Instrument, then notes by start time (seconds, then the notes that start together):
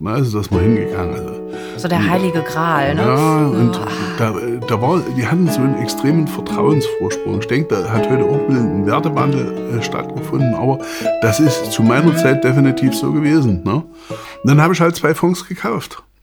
steel-string acoustic guitar
0.51 B2 F#3 D#4 F#4 A4
0.92 D#4
1.12 B2
1.53 F#4
1.75 B2
2.14 B4
2.35 B2 F#4
2.76 D#4
2.97 B2 A4
3.38 D#4
3.59 B2
4.01 F#4
4.21 B2
4.62 B4
4.83 B2 F#4
5.23 D#4
5.46 E3 G#3 D4 E4 G#4
5.87 D4
6.10 F#3
6.49 G#3
6.71 A2 A4
7.11 C#4
7.34 A2
7.73 G4
7.94 E3 G#3 D4 E4 G#4
8.33 D4
8.56 D3
8.93 C#3
9.16 B2 F#3 D#4 F#4 A4
9.57 D#4
9.78 C#3
10.17 D#3
10.39 G#2 E4
10.80 D5
11.01 B3
11.05 E5
11.26 D5
11.41 E4
11.46 B4
11.63 G#2 G4
11.86 E4
12.03 B3
12.07 E4
12.24 B3
12.64 B3
12.86 A3 C#4
13.25 C#4
13.48 C#4
14.10 E3 C#5
14.51 G4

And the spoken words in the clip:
Ne? Also, dass man hingegangen. Also, so der heilige Gral, ne? Ja, so, und ah. da, da war, die hatten so einen extremen Vertrauensvorsprung. Ich denke, da hat heute auch ein bisschen ein Wertewandel äh, stattgefunden, aber das ist zu meiner Mhm. Zeit definitiv so gewesen. Ne? Und dann habe ich halt zwei Fonds gekauft.